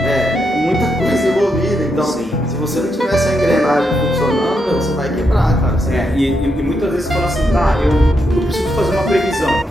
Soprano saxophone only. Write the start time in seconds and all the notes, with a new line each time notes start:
Already playing: E5
0.36 F#5
0.74 F#5
1.00 E5
1.40 D5
3.00 B4
3.13 D5
3.38 D5
3.79 C5
4.18 B4
4.31 A4
4.57 A#4
7.10 F5
7.35 D#5
7.51 D5
7.74 C5
7.89 A#4
8.13 D4
8.29 F4
8.53 A4
8.67 A#4
8.91 D5
9.07 F5
9.32 A5
9.48 A#5